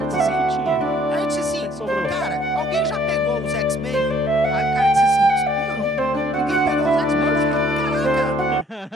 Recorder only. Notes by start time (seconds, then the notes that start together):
0.14 F#5
0.20 E5
0.28 F#5
0.66 E5
0.81 D5
1.87 C5
2.05 D5
2.21 F#5
2.39 F#5
2.57 D5
2.74 E5
2.91 D5
3.42 D5
3.93 C5
4.10 D5
4.27 E5
4.44 F#5
4.79 G5
4.95 G5
5.30 F#5
5.47 D5
5.82 D5
5.98 C5
6.15 D5
6.34 F#5
6.51 F#5
6.67 D5
6.85 E5
7.02 D5
7.54 D5
8.05 C5
8.39 F#5